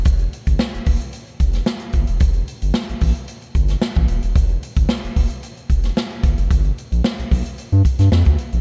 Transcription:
<<
  \new Staff \with { instrumentName = "Analog synth bass" } { \clef bass \time 4/4 \key f \mixolydian \tempo 4 = 112 f,,8 r16 g,,16 r16 f,,16 f,,16 r8. f,,8 r8 g,,16 e,,16 | f,,8 r16 g,,16 r16 a,,16 a,,16 r8. g,,8 r16 a,,16 ees,,16 e,,16 | f,,8 r16 g,,16 r16 f,,16 f,,16 r8. f,,8 r8 g,,16 fis,,16 | g,,8 r16 ais,,16 r16 b,,16 b,,16 r8 g,16 r16 g,16 f,16 d,16 r16 ais,,16 | }
  \new DrumStaff \with { instrumentName = "Drums" } \drummode { \time 4/4 <hh bd>16 hh16 hh16 <hh bd>16 sn16 hh16 <hho bd>16 hh16 hh16 hh16 <hh bd>16 <hh sn>16 sn16 hh16 <hh bd>16 hh16 | <hh bd>16 hh16 hh16 hh16 sn16 hh16 <hho bd>16 hh16 hh16 hh16 <hh bd>16 <hh sn>16 sn16 <hh bd>16 hh16 hh16 | <hh bd>16 hh16 hh16 <hh bd>16 sn16 hh16 <hho bd>16 hh16 hh16 hh16 <hh bd>16 <hh sn>16 sn16 hh16 <hh bd>16 hh16 | <hh bd>16 hh16 hh16 hh16 sn16 hh16 <hho bd>16 hh16 hh16 hh16 <hh bd>16 <hh sn>16 sn16 <hh bd>16 hh16 hh16 | }
>>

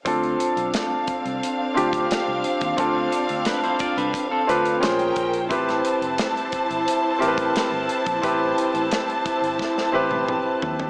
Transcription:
<<
  \new Staff \with { instrumentName = "String section" } { \time 4/4 \key d \dorian \tempo 4 = 88 <c' d' f''>1~ | <c' d' f''>2. <des' bes' g''>4 | <e' c'' a''>1~ | <e' c'' a''>1 | }
  \new Staff \with { instrumentName = "Clean electric guitar" } { \time 4/4 \key d \dorian r1 | r4 <d' b'>16 <e' c''>16 <f' d''>16 <d' b'>8 <c' a'>8. r4 | r1 | r1 | }
  \new Staff \with { instrumentName = "Grand piano" } { \time 4/4 \key d \dorian <c' d' f' a'>2 r8 <c' d' f' g'>4. | <c' d' f' a'>2 r8 <c' d' f' b'>8 <des' f' aes' c''>4 | <c' e' g' b'>2 r8 <c' e' g' bes' b'>4. | <c' e' g' b'>2 r8 <c' e' g' b'>4. | }
  \new Staff \with { instrumentName = "Fingered electric bass" } { \clef bass \time 4/4 \key d \dorian d,8 r16 b,,16 r8. c,16 r8 d,8 r16 c,16 r16 ees,16 | d,8 r16 d,16 r8. c,16 r8 d,8 bes,,8 bes,,8 | a,,8 r16 f,,16 r8. g,,16 r8 a,,8 r16 g,,16 r16 bes,,16 | a,,8 r16 a,,16 r8. g,,16 r8 a,,8 r8 ees,8 | }
  \new DrumStaff \with { instrumentName = "Drums" } \drummode { \time 4/4 <hh bd>16 hh16 hh16 hh16 <hh sn>8 <hh bd>16 hh16 hh8 hh16 <hh bd>16 <hh sn>8 hh16 <hh bd>16 | <hh bd>8 hh16 hh16 <hh sn>16 hh16 <hh bd>16 hh16 <hh bd>8 hh16 hh16 <hh sn>16 hh16 <hh bd>16 hh16 | <hh bd>16 <hh sn>16 hh16 hh16 <hh sn>16 hh16 <hh bd>16 hh16 hh8 hh16 <hh bd>16 <hh sn>8 hh16 <hh bd>16 | <hh bd>8 hh16 hh16 <hh sn>16 hh16 <hh bd>16 hh16 <bd sn>16 sn8 tommh16 toml8 tomfh16 tomfh16 | }
>>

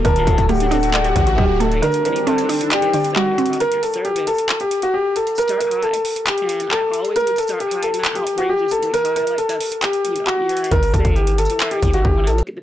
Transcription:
<<
  \new Staff \with { instrumentName = "Flute" } { \time 4/4 \key g \minor \tempo 4 = 135 a''4 fis''2. | r2 g''4 r4 | r1 | r1 |
r1 | r1 | r1 | }
  \new Staff \with { instrumentName = "Grand piano" } { \time 4/4 \key g \minor bes'8 a'8 g'8 a'8. g'8 fis'16 g'8 a'8 | bes'8 bes'8 a'4 g'4 fis'4 | bes'8 a'8 g'8 a'8. g'8 fis'16 g'8 a'8 | bes'8 bes'8 a'4 g'4 a'4 |
bes'8 a'8 g'8 a'8. g'8 fis'16 g'8 a'8 | bes'8 bes'8 a'4 g'4 fis'4 | bes'8 a'8 g'8 a'8. g'8 fis'16 g'8 a'8 | }
  \new Staff \with { instrumentName = "Analog synth pad" } { \time 4/4 \key g \minor << { <fis a fis'>1 | <g c' d'>1 | r1 | r1 |
r1 | r1 | r1 | } \\ { d1~ | d1 | r1 | r1 |
r1 | r1 | r1 | } >> }
  \new Staff \with { instrumentName = "Synth pluck" } { \time 4/4 \key g \minor d4 a8 d'8 d''8 d8 fis8 a8 | d4 c'8 d'8 d''8 d8 g8 c'8 | r1 | r1 |
r1 | r1 | r1 | }
  \new Staff \with { instrumentName = "808-style bass" } { \clef bass \time 4/4 \key g \minor d,,8 d,,16 d,,4.~ d,,16 a,,8 d,,4 | r1 | r1 | r1 |
r1 | r1 | g,,8 g,,16 g,,4 r8. g,,8 g,,8 a,,8 | }
  \new DrumStaff \with { instrumentName = "Drums" } \drummode { \time 4/4 <hh bd>16 hh16 <hh bd>16 <hh bd>16 hh16 hh16 hh16 hh16 <hc hh>16 hh16 <hh bd>16 hh16 bd8 hh16 hh16 | hh16 hh16 hh16 hh16 hh16 hh16 hho16 hh16 <hc hh>16 hh16 hh16 hh16 \tuplet 3/2 { hc16 r16 r16 hh16 hh16 hh16 } | hh16 hh16 hh16 hh16 hh16 hh16 hh16 hh16 <hc hh>16 hh16 hh16 hh16 r8 hh16 hh16 | hh16 hh16 hh16 hh16 hh16 hh16 hho16 hh16 <hc hh>16 hh16 hh16 hh16 hc8 hh16 hh16 |
hh16 hh16 hh16 hh16 hh16 hh16 hh16 hh16 <hc hh>16 hh16 hh16 hh16 r8 hh16 hh16 | hh16 hh16 hh16 hh16 hh16 hh16 hho16 hh16 <hc hh>16 hh16 hh16 hh16 \tuplet 3/2 { hc16 r16 r16 hh16 hh16 hh16 } | <hh bd>16 hh16 <hh bd>16 <hh bd>16 hh16 hh16 hh16 hh16 <hc hh>16 hh16 <hh bd>16 hh16 bd8 hh16 hh16 | }
>>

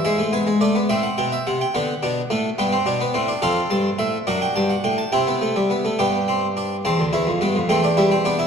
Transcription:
<<
  \new Staff \with { instrumentName = "Harpsichord" } { \time 6/8 \key e \phrygian \tempo 4. = 71 << { e''8 gis''8 d''8 e''16 fis''16 g''16 e''16 fis''16 g''16 | fis''4. g''4. | \key c \major f''8 a''8 e''8 fis''16 g''16 a''16 fis''16 g''16 a''16 | g''4. g''4. |
a''4. g''4. | } \\ { r2. | r2. | a'4. fis'4. | e'4. g'4. |
r8 e'8 b8 c'16 d'16 e'16 c'16 d'16 e'16 | } >> }
  \new Staff \with { instrumentName = "Harpsichord" } { \clef bass \time 6/8 \key e \phrygian << { gis16 a16 b16 gis16 a16 b16 c'4. | b8 d'8 a8 b16 c'16 d'16 b16 c'16 d'16 | \key c \major c'4. d'4. | c'16 b16 a16 g16 b16 a16 b8 c'8 d'8 |
c'4. a8 g8 b8 | } \\ { gis,4. a,8 b,8 c8 | d8 b,8 a,8 g,8 b,8 a,8 | f,8 g,8 a,8 fis,8 g,8 a,8 | c4. g,4. |
e,16 d,16 e,16 f,16 g,16 f,16 e,4. | } >> }
>>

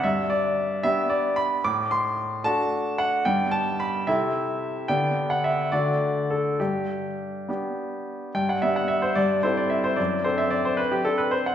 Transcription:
\new Staff \with { instrumentName = "Grand piano" } { \time 6/8 \key g \major \tempo 4. = 74 << { e''8 d''4 e''8 d''8 b''8 | d'''8 c'''4 a''4 fis''8 | g''8 a''8 b''8 e''8 r4 | g''8. fis''16 e''8 d''4 a'8 |
g'2~ g'8 r8 | g''16 fis''16 e''16 fis''16 e''16 c''16 d''8 c''16 d''16 e''16 c''16 | d''8 c''16 e''16 d''16 c''16 b'16 g'16 a'16 b'16 c''16 fis''16 | } \\ { g,4. <b d' g'>4. | a,4. <a d' fis'>4. | <g, b d' g'>4. <c c' e' a'>4. | <d b d' g'>4. <d a d' fis'>4. |
g,4. <b d' g'>4. | g,8 <b d' g'>4 g,8 <c' e' a'>4 | fis,8 <c' d' a'>4. <c' d'>4 | } >> }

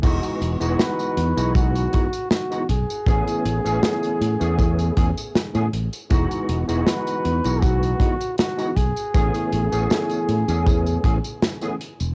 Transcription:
<<
  \new Staff \with { instrumentName = "Flugelhorn" } { \time 4/4 \key e \major \tempo 4 = 79 r4 b'4 fis'4 fis'8 gis'8~ | gis'2.~ gis'8 r8 | r4 b'4 fis'4 fis'8 gis'8~ | gis'2.~ gis'8 r8 | }
  \new Staff \with { instrumentName = "Tine electric piano" } { \time 4/4 \key e \major <e gis b dis' fis'>8. <e gis b dis' fis'>4 <e gis b dis' fis'>8. <e gis b dis' fis'>16 r8 <e gis b dis' fis'>16 r8 | <e a b cis' gis'>8. <e a b cis' gis'>4 <e a b cis' gis'>8. <e a b cis' gis'>16 r8 <e a b cis' gis'>16 r8 | <e gis b dis' fis'>8. <e gis b dis' fis'>4 <e gis b dis' fis'>8. <e gis b dis' fis'>16 r8 <e gis b dis' fis'>16 r8 | <e a b cis' gis'>8. <e a b cis' gis'>4 <e a b cis' gis'>8. <e a b cis' gis'>16 r8 <e a b cis' gis'>16 r8 | }
  \new Staff \with { instrumentName = "Fingered electric bass" } { \clef bass \time 4/4 \key e \major e,,16 r16 e,,16 e,,16 r8 e,16 b,,8. r4 b,,16 r16 | a,,16 r16 a,,16 a,,16 r8 a,16 e,8. e,16 r8 a,16 a,,16 r16 | e,,16 r16 e,,16 e,,16 r8 e,16 b,,8. r4 b,,16 r16 | a,,16 r16 a,,16 a,,16 r8 a,16 e,8. a,,16 r4 e,,16 | }
  \new DrumStaff \with { instrumentName = "Drums" } \drummode { \time 4/4 <cymc hh bd tamb>16 <hh tamb>16 hh16 <hh tamb>16 <hh sn tamb>16 <hh tamb>16 hh16 <hh tamb>16 <hh bd tamb>16 <hh tamb>16 <hh bd>16 <hh tamb>16 <hh sn tamb>16 <hh tamb>16 <hh bd>16 <hh tamb>16 | <hh bd tamb>16 <hh tamb>16 hh16 <hh tamb>16 <hh sn tamb>16 <hh tamb>16 hh16 <hh tamb>16 <hh bd tamb>16 <hh tamb>16 <hh bd>16 <hh tamb>16 <hh sn tamb>16 <hh tamb>16 hh16 <hh tamb>16 | <hh bd tamb>16 <hh tamb>16 hh16 <hh tamb>16 <hh sn tamb>16 <hh tamb>16 hh16 <hh tamb>16 <hh bd tamb>16 <hh tamb>16 <hh bd>16 <hh tamb>16 <hh sn tamb>16 <hh tamb>16 <hh bd>16 <hh tamb>16 | <hh bd tamb>16 <hh tamb>16 hh16 <hh tamb>16 <hh sn tamb>16 <hh tamb>16 hh16 <hh tamb>16 <hh bd tamb>16 <hh tamb>16 <hh bd>16 <hh tamb>16 <hh sn tamb>16 <hh tamb>16 hh16 <hh tamb>16 | }
>>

